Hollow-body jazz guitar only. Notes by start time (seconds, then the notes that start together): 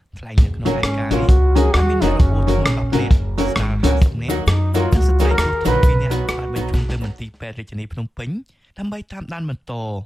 0.65 F#3 A#3 C#4 F#4
1.11 F#3 A#3 C#4 F#4
1.55 F#3 A#3 C#4 F#4
2.01 F#3 A#3 C#4 F#4
2.47 F#3 A#3 C#4 F#4
2.92 F#3 A#3 C#4 F#4
3.38 F#3 A#3 C#4 F#4
3.83 F#3 A#3 C#4 F#4
4.28 F#3 A#3 D#4 F#4
4.74 F#3 A#3 D#4 F#4
5.20 F#3 A#3 D#4 F#4
5.65 F#3 A#3 D#4 F#4
6.10 F#3 B3 D#4 F#4
6.56 F#3 B3 D#4 F#4
7.01 F#3 B3 D#4 F#4
7.46 F#3 B3 D#4 F#4